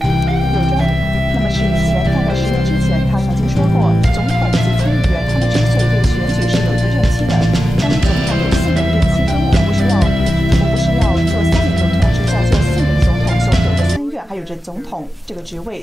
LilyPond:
<<
  \new Staff \with { instrumentName = "Lead electric guitar" } { \time 4/4 \key c \mixolydian \tempo 4 = 120 g''8 g''4 e''2~ e''8 | d''8 c''4. r2 | f''8 f''8 e''8 d''2~ d''8~ | d''2. r8 e''8 |
d''8 c''8 c''8 e''4 g''8 e''8 d''8 | e''2 e''4. e''8 | d''8 c''8 c''8 d''4 f''8 e''8 d''8 | }
  \new Staff \with { instrumentName = "Steel-string acoustic guitar" } { \time 4/4 \key c \mixolydian <c e g c' g'>8 <e g c' g'>16 <g c' g'>16 <c e g c' g'>16 <g c' g'>16 <e g c' g'>8. <g c' g'>16 <e g c' g'>16 <g c' g'>16 <c e g c' g'>8 <e g c' g'>8 | <c e g c' g'>8 <e g c' g'>16 <g c' g'>16 <c e g c' g'>16 <g c' g'>16 <e g c' g'>8. <g c' g'>16 <e g c' g'>16 <g c' g'>16 <c e g c' g'>8 <e g c' g'>8 | <bes, d bes d' f'>8 <d bes d' f'>16 <bes d' f'>16 <bes, d bes d' f'>16 <bes d' f'>16 <d bes d' f'>8. <bes d' f'>16 <d bes d' f'>16 <bes d' f'>16 <bes, d bes d' f'>8 <d bes d' f'>8 | <bes, d bes d' f'>8 <d bes d' f'>16 <bes d' f'>16 <bes, d bes d' f'>16 <bes d' f'>16 <d bes d' f'>8. <bes d' f'>16 <d bes d' f'>16 <bes d' f'>16 <bes, d bes d' f'>8 <d bes d' f'>8 |
<c e g c' e'>8 <e g c' e'>16 <g c' e'>16 <c e g c' e'>16 <g c' e'>16 <e g c' e'>8. <g c' e'>16 <e g c' e'>16 <g c' e'>16 <c e g c' e'>8 <e g c' e'>16 <g c' e'>16 | <c e g c' e'>8 <e g c' e'>16 <g c' e'>16 <c e g c' e'>16 <g c' e'>16 <e g c' e'>8. <g c' e'>16 <e g c' e'>16 <g c' e'>16 <c e g c' e'>8 <e g c' e'>8 | <bes, d bes d' f'>8 <d bes d' f'>16 <bes d' f'>16 <bes, d bes d' f'>16 <bes d' f'>16 <d bes d' f'>8. <bes d' f'>16 <d bes d' f'>16 <bes d' f'>16 <bes, d bes d' f'>8 <d bes d' f'>16 <bes d' f'>16 | }
  \new Staff \with { instrumentName = "Picked electric bass" } { \clef bass \time 4/4 \key c \mixolydian c,2 c,4 c,4 | c,2 c,4 a,,4 | bes,,2 bes,,4 bes,,4 | bes,,2 bes,,8 a,,8 bes,,8 c,8 |
c,4 e,4 c,4 g,4 | c,4 c,4 e,4 f,4 | bes,,4 d,4 bes,,4 f,4 | }
  \new DrumStaff \with { instrumentName = "Drums" } \drummode { \time 4/4 r4 r4 r4 r4 | r4 r4 r4 r4 | <hh bd>8 hh8 <hh sn>8 hh8 <hh bd>8 hh16 hh16 <hh sn>8 hh8 | <hh bd>8 hh16 hh16 <hh sn>8 hh8 <bd sn>8 sn16 sn16 sn8 sn16 sn16 |
<cymc bd>8 hh8 <hh bd sn>8 hh8 <hh bd>8 hh8 <hh bd sn>8 hh16 hh16 | <hh bd>8 hh8 <hh bd sn>8 hh8 <hh bd>16 sn16 hh8 <hh bd sn>8 hh8 | <hh bd>8 hh8 <hh bd sn>8 hh8 <hh bd>8 hh8 <hh bd sn>8 hh16 hh16 | }
>>